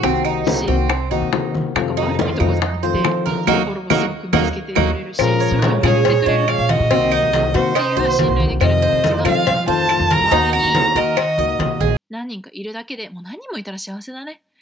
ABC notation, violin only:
X:1
M:4/4
L:1/8
Q:1/4=140
K:Bbm
V:1 name="Violin"
z8 | z8 | z8 | B2 z d2 e f e- |
e3 c4 z | e3 f2 =a2 b- | b b2 e4 z |]